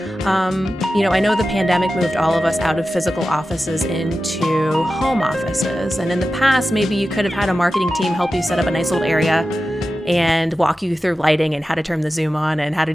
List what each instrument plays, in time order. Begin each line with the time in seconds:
Already playing: tine electric piano G#3 C4 F4 G#4, electric slide guitar C5
0.06 fretless electric bass G#2, muted clean electric guitar stroke
0.19 clean electric guitar G#3 C4 F4, kick, closed hi-hat
0.36 muted clean electric guitar stroke
0.49 fretless electric bass D2, muted clean electric guitar stroke, closed hi-hat
0.65 clean electric guitar C4 F4, kick
0.79 clean electric guitar G#3 C4 F4, tine electric piano G#3 C4 F4 G#4, snare, closed hi-hat
0.84 electric slide guitar A#5
0.96 fretless electric bass G#2
1.01 electric slide guitar F5
1.09 fretless electric bass C2, electric slide guitar D#5, muted clean electric guitar stroke, kick, snare, open hi-hat
1.26 clean electric guitar C4 F4, electric slide guitar A#5
1.38 fretless electric bass C2, tine electric piano G3 C4 D#4 G4, clean electric guitar G3 C4 D#4, horn section D#4 G4 C5, kick, closed hi-hat
1.43 electric slide guitar F5
1.57 electric slide guitar D#5, muted clean electric guitar stroke
1.70 horn section D#4 G4 C5, electric slide guitar A#5, muted clean electric guitar stroke, closed hi-hat
1.88 electric slide guitar F5, snare
2.00 fretless electric bass F2, electric slide guitar D#5, muted clean electric guitar stroke, snare, closed hi-hat
2.29 clean electric guitar G3 C4 D#4, electric slide guitar D#5, closed hi-hat
2.47 fretless electric bass F2, muted clean electric guitar stroke, snare
2.59 clean electric guitar G3 C4 D#4, kick, closed hi-hat
2.77 muted clean electric guitar stroke
2.90 muted clean electric guitar stroke, closed hi-hat
3.07 clean electric guitar C4 D#4, kick
3.20 clean electric guitar G3 C4 D#4, snare, closed hi-hat
3.50 fretless electric bass C2, muted clean electric guitar stroke, kick, snare, open hi-hat
3.67 fretless electric bass G2, clean electric guitar C4 D#4
3.79 fretless electric bass F2, tine electric piano G3 C4 D#4 G4, clean electric guitar G3 C4 D#4, horn section D#4 G4 C5, kick, closed hi-hat
3.98 muted clean electric guitar stroke
4.08 horn section D#4 G4 D5, muted clean electric guitar stroke, kick, closed hi-hat
4.40 fretless electric bass C3, electric slide guitar C6, muted clean electric guitar stroke, snare, closed hi-hat
4.71 clean electric guitar G3 C4 D#4, electric slide guitar A#5, closed hi-hat
4.87 fretless electric bass D#2, electric slide guitar G5, muted clean electric guitar stroke
5.01 clean electric guitar G3 C4 D#4, electric slide guitar F5, kick, closed hi-hat
5.18 electric slide guitar D#5, muted clean electric guitar stroke
5.31 fretless electric bass A#1, electric slide guitar C5, muted clean electric guitar stroke, closed hi-hat
5.48 clean electric guitar C4 D#4, kick
5.60 fretless electric bass C2, tine electric piano G3 C4 D#4 G4, clean electric guitar G3 C4 D#4, snare, closed hi-hat
5.65 electric slide guitar C5
5.91 fretless electric bass A#1, muted clean electric guitar stroke, kick, open hi-hat
6.07 clean electric guitar C4 D#4, snare
6.19 fretless electric bass G#1, clean electric guitar F#3 C4 D#4, tine electric piano A#3 C4 D#4 F#4, horn section F#4 G#4 C5, kick, closed hi-hat
6.38 muted clean electric guitar stroke
6.50 horn section F#4 G#4 C5, muted clean electric guitar stroke, closed hi-hat
6.80 fretless electric bass C2, muted clean electric guitar stroke, snare, closed hi-hat
7.11 clean electric guitar F#3 C4 D#4, closed hi-hat
7.27 fretless electric bass C2, muted clean electric guitar stroke
7.41 clean electric guitar F#3 C4 D#4, kick, closed hi-hat
7.58 muted clean electric guitar stroke
7.71 electric slide guitar C6, muted clean electric guitar stroke, closed hi-hat
7.87 clean electric guitar C4 D#4, electric slide guitar A#5, kick
8.01 clean electric guitar F#3 C4 D#4, electric slide guitar G#5, snare, closed hi-hat
8.18 electric slide guitar G5, muted clean electric guitar stroke
8.32 fretless electric bass G#1, electric slide guitar F5, muted clean electric guitar stroke, kick, snare, open hi-hat
8.47 fretless electric bass D#2, clean electric guitar C4 D#4, electric slide guitar D#5
8.60 fretless electric bass C2, clean electric guitar F#3 C4 D#4, tine electric piano A#3 C4 D#4 F#4, horn section F#4 G#4 A#4, electric slide guitar C5, kick, closed hi-hat
8.78 muted clean electric guitar stroke
8.91 horn section F#4 G#4 A#4, electric slide guitar G#4, muted clean electric guitar stroke, closed hi-hat
9.21 fretless electric bass G#2, muted clean electric guitar stroke, snare, closed hi-hat
9.51 clean electric guitar F#3 C4 D#4, closed hi-hat
9.68 fretless electric bass C2, muted clean electric guitar stroke
9.81 clean electric guitar F#3 C4 D#4, kick, closed hi-hat
9.98 muted clean electric guitar stroke
10.11 fretless electric bass F#1, muted clean electric guitar stroke, closed hi-hat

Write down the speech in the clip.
Um, you know, I know the pandemic moved all of us out of physical offices into home offices. And in the past, maybe you could have had a marketing team help you set up a nice little area and walk you through lighting and how to turn the zoom on and how to